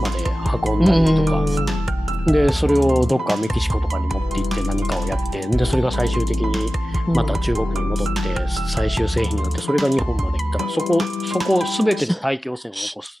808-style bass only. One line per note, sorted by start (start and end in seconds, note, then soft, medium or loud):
0.00 0.22 A1 loud
0.26 0.45 A1 loud
0.46 0.85 A1 loud
0.86 1.59 E1 loud
1.57 1.74 G1 loud
1.72 1.87 E1 loud
1.88 2.20 E1 loud
2.18 2.28 D1 loud
2.28 2.48 E1 loud
2.49 3.07 D2 loud
3.50 3.69 D2 loud
3.70 4.09 D2 loud
4.11 5.08 E1 loud
5.12 5.31 E1 loud
5.53 5.72 E1 loud
5.73 6.70 A1 loud
6.74 6.94 A1 loud
6.94 7.33 A1 loud
7.35 8.07 E1 loud
8.06 8.23 G1 loud
8.21 8.36 E1 loud
8.36 8.68 E1 loud
8.67 8.76 D1 loud
8.77 8.96 E1 loud
8.97 9.56 D2 loud
9.99 10.18 D2 loud
10.19 10.58 D2 loud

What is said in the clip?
まで運んだりとか、うんで、それをどっかメキシコとかに持って行って何かをやって、で、それが最終的にまた中国に戻って最終製品になって、それが日本まで来たら、そこ、そこすべてで大気汚染を起こす。